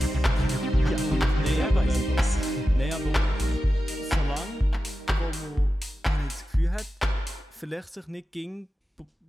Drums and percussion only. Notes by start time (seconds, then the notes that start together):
0.01 open hi-hat
0.25 kick, clap
0.49 open hi-hat
0.74 kick
0.86 clap
0.98 open hi-hat
1.22 kick, clap
1.46 open hi-hat
1.70 kick
1.95 open hi-hat
2.18 kick, clap
2.43 open hi-hat
2.67 kick
2.91 open hi-hat
3.15 kick, clap
3.40 open hi-hat
3.64 kick
3.88 open hi-hat
4.12 kick, clap
4.36 open hi-hat
4.61 kick
4.74 clap
4.85 open hi-hat
5.09 kick, clap
5.33 open hi-hat
5.57 kick
5.82 open hi-hat
6.05 kick, clap
6.30 open hi-hat
6.54 kick
6.78 open hi-hat
7.02 kick, clap
7.27 open hi-hat